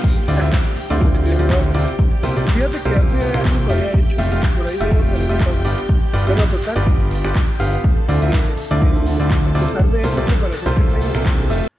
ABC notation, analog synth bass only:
X:1
M:4/4
L:1/16
Q:"Swing 16ths" 1/4=123
K:Cmix
V:1 name="Analog synth bass" clef=bass
z2 D,, D,, z3 D,,4 D,,3 D,, z | z2 C,, C,, z3 C,,4 C,,3 F,,, z | z2 F,,, F,,, z3 F,,,4 F,,,3 G,,, z | z2 G,,, G,,, z3 G,,,4 G,,, z2 G,,, z |
z2 D,, D,, z3 D,,4 D,,3 D,, z | z2 C,, C,, z3 C,,4 C,,3 F,,, z |]